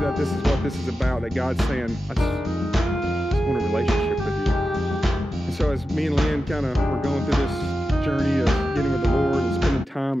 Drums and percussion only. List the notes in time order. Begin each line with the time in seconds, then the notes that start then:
0.03 muted conga
0.15 open hi-hat, high conga
0.32 high conga
0.44 kick, snare, clap, closed hi-hat
0.62 high conga
0.73 open hi-hat, low conga
1.02 kick, closed hi-hat, muted conga, low conga
1.18 muted conga
1.31 open hi-hat, high conga
1.59 kick, snare, clap, closed hi-hat, high conga
1.88 open hi-hat, high conga, low conga
2.16 kick, closed hi-hat, muted conga
2.33 muted conga
2.45 open hi-hat, high conga
2.62 high conga
2.73 kick, snare, clap, closed hi-hat
2.92 muted conga, high conga
3.02 open hi-hat, low conga
3.31 kick, closed hi-hat, muted conga, low conga
3.47 muted conga
3.60 open hi-hat, high conga
3.89 kick, snare, clap, closed hi-hat, muted conga, high conga
4.17 open hi-hat, high conga, low conga
4.46 kick, closed hi-hat, muted conga
4.74 open hi-hat, high conga
4.91 high conga
5.03 kick, snare, clap, closed hi-hat
5.20 high conga
5.31 open hi-hat, low conga
5.60 kick, closed hi-hat, low conga
5.76 muted conga
5.89 open hi-hat, high conga
6.18 kick, snare, clap, closed hi-hat, muted conga, high conga
6.47 open hi-hat, high conga, low conga
6.75 kick, closed hi-hat
6.92 muted conga
7.03 open hi-hat, high conga
7.21 high conga
7.31 kick, snare, clap, closed hi-hat
7.50 high conga
7.60 open hi-hat, low conga
7.89 kick, closed hi-hat, muted conga, low conga
8.06 muted conga
8.19 open hi-hat, high conga
8.47 kick, snare, clap, closed hi-hat, high conga
8.65 muted conga
8.76 open hi-hat, high conga, low conga
9.05 kick, closed hi-hat
9.21 muted conga
9.33 open hi-hat, high conga
9.51 high conga
9.62 kick, snare, clap, closed hi-hat
9.80 muted conga, high conga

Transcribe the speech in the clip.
that this is what this is about, that God's saying, I just, I just want a relationship with you. And so, as me and Leanne kind of were going through this journey of getting with the Lord and spending time